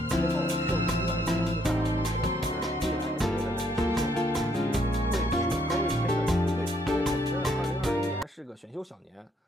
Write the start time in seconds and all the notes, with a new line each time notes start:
Already playing: F6
0.09 D2 D3 F3 C4 E4 C5 E6, kick, cross-stick, closed hi-hat, shaker
0.29 closed hi-hat, shaker
0.49 closed hi-hat, shaker
0.68 A1 F3 C4 E4, kick, closed hi-hat, shaker
0.88 A1 A2, kick, cross-stick, closed hi-hat, shaker
1.07 closed hi-hat, shaker
1.26 A1 F3 C4 E4, cross-stick, closed hi-hat, shaker
1.46 closed hi-hat, shaker
1.65 A1 A2 G3 C4 D#4 A4 G5 C6, kick, closed hi-hat, shaker
1.85 closed hi-hat, shaker
2.05 cross-stick, closed hi-hat, shaker
2.23 D#2 F#3 C4, kick, closed hi-hat, shaker
2.42 D2 D3 F#4 D#5, kick, closed hi-hat, shaker
2.62 cross-stick, closed hi-hat, shaker
2.81 D2 F#3 C4 D#4, closed hi-hat, shaker
3.00 closed hi-hat, shaker
3.19 G1 G3 A#3 F4 A4 F5 G5 A5, kick, cross-stick, closed hi-hat, shaker
3.38 closed hi-hat, shaker
3.58 closed hi-hat, shaker
3.78 D2 A#3 F4 A4, kick, closed hi-hat, shaker
3.96 D2 D3, kick, cross-stick, closed hi-hat, shaker
4.16 A#3 F4 A4, closed hi-hat, shaker
4.35 A1, cross-stick, closed hi-hat, shaker
4.54 G#3 C#4 F4, closed hi-hat, shaker
4.73 A#1 A#2 A#4 G#5 C#6, kick, closed hi-hat, shaker
4.93 closed hi-hat, shaker
5.12 cross-stick, closed hi-hat, shaker
5.31 F2 G3 C#4 F4, kick, closed hi-hat, shaker
5.49 D#2 D#3 G4 F5, kick, closed hi-hat, shaker
5.69 G3 C#4 F4, cross-stick, closed hi-hat, shaker
5.89 A#1, closed hi-hat, shaker
6.08 D4 G4 A4, closed hi-hat, shaker
6.27 F2 F3 D5 A5, kick, cross-stick, closed hi-hat, shaker
6.47 closed hi-hat, shaker
6.67 closed hi-hat, shaker
6.87 C2 D4 G4 A4, kick, closed hi-hat, shaker
7.06 C2 C3, kick, cross-stick, closed hi-hat, shaker
7.26 closed hi-hat, shaker
7.44 C2 D4 G4 A4, cross-stick, closed hi-hat, shaker
7.64 closed hi-hat, shaker
7.83 G2 G3 D4 F4 A#4 F5 A#5, kick, closed hi-hat, shaker
8.03 closed hi-hat, shaker